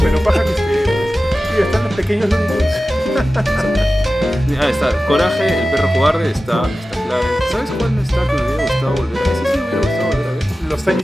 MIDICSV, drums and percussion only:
0, 0, Header, 1, 2, 480
1, 0, Start_track
1, 0, Tempo, 289575
1, 1424, Time_signature, 4, 2, 24, 8
1, 18240, End_track
2, 0, Start_track
2, 0, Title_t, "Drums"
2, 270, Note_on_c, 9, 51, 66
2, 436, Note_off_c, 9, 51, 0
2, 749, Note_on_c, 9, 38, 39
2, 914, Note_off_c, 9, 38, 0
2, 944, Note_on_c, 9, 44, 57
2, 944, Note_on_c, 9, 51, 67
2, 1109, Note_off_c, 9, 44, 0
2, 1109, Note_off_c, 9, 51, 0
2, 1222, Note_on_c, 9, 51, 40
2, 1388, Note_off_c, 9, 51, 0
2, 1406, Note_on_c, 9, 51, 61
2, 1572, Note_off_c, 9, 51, 0
2, 1886, Note_on_c, 9, 44, 62
2, 1886, Note_on_c, 9, 51, 70
2, 2052, Note_off_c, 9, 44, 0
2, 2052, Note_off_c, 9, 51, 0
2, 2177, Note_on_c, 9, 49, 76
2, 2184, Note_on_c, 9, 36, 88
2, 2343, Note_off_c, 9, 49, 0
2, 2350, Note_off_c, 9, 36, 0
2, 2863, Note_on_c, 9, 44, 60
2, 2863, Note_on_c, 9, 51, 72
2, 3029, Note_off_c, 9, 44, 0
2, 3029, Note_off_c, 9, 51, 0
2, 3158, Note_on_c, 9, 38, 52
2, 3160, Note_on_c, 9, 51, 41
2, 3324, Note_off_c, 9, 38, 0
2, 3325, Note_off_c, 9, 51, 0
2, 3356, Note_on_c, 9, 51, 60
2, 3522, Note_off_c, 9, 51, 0
2, 3640, Note_on_c, 9, 38, 43
2, 3806, Note_off_c, 9, 38, 0
2, 3823, Note_on_c, 9, 44, 60
2, 3823, Note_on_c, 9, 51, 69
2, 3989, Note_off_c, 9, 44, 0
2, 3989, Note_off_c, 9, 51, 0
2, 4303, Note_on_c, 9, 51, 61
2, 4469, Note_off_c, 9, 51, 0
2, 4780, Note_on_c, 9, 44, 59
2, 4780, Note_on_c, 9, 51, 69
2, 4945, Note_off_c, 9, 44, 0
2, 4945, Note_off_c, 9, 51, 0
2, 5071, Note_on_c, 9, 51, 40
2, 5236, Note_off_c, 9, 51, 0
2, 5257, Note_on_c, 9, 51, 59
2, 5423, Note_off_c, 9, 51, 0
2, 5540, Note_on_c, 9, 51, 46
2, 5706, Note_off_c, 9, 51, 0
2, 5727, Note_on_c, 9, 44, 63
2, 5727, Note_on_c, 9, 51, 73
2, 5893, Note_off_c, 9, 44, 0
2, 5893, Note_off_c, 9, 51, 0
2, 6216, Note_on_c, 9, 51, 58
2, 6381, Note_off_c, 9, 51, 0
2, 6699, Note_on_c, 9, 44, 67
2, 6699, Note_on_c, 9, 51, 70
2, 6865, Note_off_c, 9, 44, 0
2, 6865, Note_off_c, 9, 51, 0
2, 6986, Note_on_c, 9, 38, 50
2, 6987, Note_on_c, 9, 51, 44
2, 7151, Note_off_c, 9, 38, 0
2, 7153, Note_off_c, 9, 51, 0
2, 7174, Note_on_c, 9, 51, 62
2, 7340, Note_off_c, 9, 51, 0
2, 7651, Note_on_c, 9, 44, 61
2, 7651, Note_on_c, 9, 51, 74
2, 7815, Note_on_c, 9, 38, 31
2, 7817, Note_off_c, 9, 44, 0
2, 7817, Note_off_c, 9, 51, 0
2, 7981, Note_off_c, 9, 38, 0
2, 7982, Note_on_c, 9, 38, 44
2, 8129, Note_on_c, 9, 51, 58
2, 8148, Note_off_c, 9, 38, 0
2, 8295, Note_off_c, 9, 51, 0
2, 8603, Note_on_c, 9, 44, 61
2, 8603, Note_on_c, 9, 51, 75
2, 8769, Note_off_c, 9, 44, 0
2, 8769, Note_off_c, 9, 51, 0
2, 8896, Note_on_c, 9, 51, 43
2, 9061, Note_off_c, 9, 51, 0
2, 9088, Note_on_c, 9, 51, 63
2, 9254, Note_off_c, 9, 51, 0
2, 9561, Note_on_c, 9, 44, 49
2, 9561, Note_on_c, 9, 51, 76
2, 9727, Note_off_c, 9, 44, 0
2, 9727, Note_off_c, 9, 51, 0
2, 9857, Note_on_c, 9, 51, 50
2, 10023, Note_off_c, 9, 51, 0
2, 10041, Note_on_c, 9, 51, 60
2, 10207, Note_off_c, 9, 51, 0
2, 10329, Note_on_c, 9, 38, 38
2, 10495, Note_off_c, 9, 38, 0
2, 10519, Note_on_c, 9, 43, 49
2, 10521, Note_on_c, 9, 44, 54
2, 10685, Note_off_c, 9, 43, 0
2, 10687, Note_off_c, 9, 44, 0
2, 10813, Note_on_c, 9, 48, 54
2, 10979, Note_off_c, 9, 48, 0
2, 11003, Note_on_c, 9, 36, 71
2, 11005, Note_on_c, 9, 49, 60
2, 11169, Note_off_c, 9, 36, 0
2, 11170, Note_off_c, 9, 49, 0
2, 11482, Note_on_c, 9, 44, 62
2, 11482, Note_on_c, 9, 51, 67
2, 11648, Note_off_c, 9, 44, 0
2, 11648, Note_off_c, 9, 51, 0
2, 11775, Note_on_c, 9, 51, 43
2, 11941, Note_off_c, 9, 51, 0
2, 11963, Note_on_c, 9, 51, 52
2, 12129, Note_off_c, 9, 51, 0
2, 12251, Note_on_c, 9, 36, 58
2, 12417, Note_off_c, 9, 36, 0
2, 12451, Note_on_c, 9, 44, 53
2, 12451, Note_on_c, 9, 51, 70
2, 12617, Note_off_c, 9, 44, 0
2, 12617, Note_off_c, 9, 51, 0
2, 12731, Note_on_c, 9, 38, 31
2, 12897, Note_off_c, 9, 38, 0
2, 12925, Note_on_c, 9, 38, 35
2, 12927, Note_on_c, 9, 51, 59
2, 13091, Note_off_c, 9, 38, 0
2, 13093, Note_off_c, 9, 51, 0
2, 13214, Note_on_c, 9, 36, 54
2, 13379, Note_off_c, 9, 36, 0
2, 13410, Note_on_c, 9, 44, 47
2, 13410, Note_on_c, 9, 51, 59
2, 13576, Note_off_c, 9, 44, 0
2, 13576, Note_off_c, 9, 51, 0
2, 13887, Note_on_c, 9, 51, 57
2, 14052, Note_off_c, 9, 51, 0
2, 14374, Note_on_c, 9, 44, 59
2, 14374, Note_on_c, 9, 51, 72
2, 14539, Note_off_c, 9, 44, 0
2, 14539, Note_off_c, 9, 51, 0
2, 14859, Note_on_c, 9, 51, 62
2, 15025, Note_off_c, 9, 51, 0
2, 15140, Note_on_c, 9, 38, 36
2, 15306, Note_off_c, 9, 38, 0
2, 15331, Note_on_c, 9, 44, 59
2, 15331, Note_on_c, 9, 51, 75
2, 15496, Note_off_c, 9, 44, 0
2, 15496, Note_off_c, 9, 51, 0
2, 15808, Note_on_c, 9, 51, 56
2, 15974, Note_off_c, 9, 51, 0
2, 16289, Note_on_c, 9, 44, 50
2, 16289, Note_on_c, 9, 51, 74
2, 16455, Note_off_c, 9, 44, 0
2, 16455, Note_off_c, 9, 51, 0
2, 16581, Note_on_c, 9, 51, 38
2, 16746, Note_off_c, 9, 51, 0
2, 16767, Note_on_c, 9, 51, 63
2, 16933, Note_off_c, 9, 51, 0
2, 17252, Note_on_c, 9, 44, 60
2, 17252, Note_on_c, 9, 51, 69
2, 17418, Note_off_c, 9, 44, 0
2, 17418, Note_off_c, 9, 51, 0
2, 17740, Note_on_c, 9, 51, 56
2, 17906, Note_off_c, 9, 51, 0
2, 18029, Note_on_c, 9, 38, 40
2, 18195, Note_off_c, 9, 38, 0
2, 18240, End_track
0, 0, End_of_file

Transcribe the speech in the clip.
pero paja que esté, pues. Tío, están los pequeños Looney Tunes. Ah, está Coraje, el perro cobarde, está, está Clarence. ¿Sabes cuál no está que me hubiera gustado volver a Ese sí me hubiera gustado volver a ver. Los Tiny